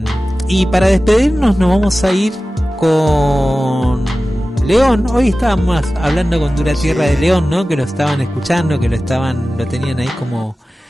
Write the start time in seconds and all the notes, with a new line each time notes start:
Already playing: C2 G3 A#3 D4 F4 A4
0.07 A5, clap, closed hi-hat
0.56 A#1 G3 A#3 D4 F4, closed hi-hat
0.60 A4
0.82 kick
1.08 closed hi-hat
1.83 cross-stick
2.07 clap, closed hi-hat
2.57 F5, kick, closed hi-hat
3.06 G1 G3 A#3 D4 F4, kick, closed hi-hat
3.10 A4
3.82 G1, kick, cross-stick
4.07 clap, closed hi-hat
4.56 A#1 G3 A3 D4 F4, kick, closed hi-hat
4.60 A#3 G4
5.08 closed hi-hat
5.32 C5
5.56 G3 A#3 D4 F4 A#4, kick
5.60 A4
5.82 C4 A4, cross-stick
6.07 A#1 G#3 A#3 D4 G4, clap, closed hi-hat
6.32 G#3 F4
6.56 G#3 C4 D4 F4 C5, closed hi-hat
6.60 A#4
7.06 D#2 D#3 G3 D4 D#4 F4 G4 D5, kick, closed hi-hat
7.10 A#4
7.83 G2, cross-stick
8.07 clap, closed hi-hat
8.56 F2 F3 D4 D#4 F4, closed hi-hat
8.60 G3 A#4
8.82 kick
9.08 closed hi-hat
9.83 cross-stick
10.07 clap, closed hi-hat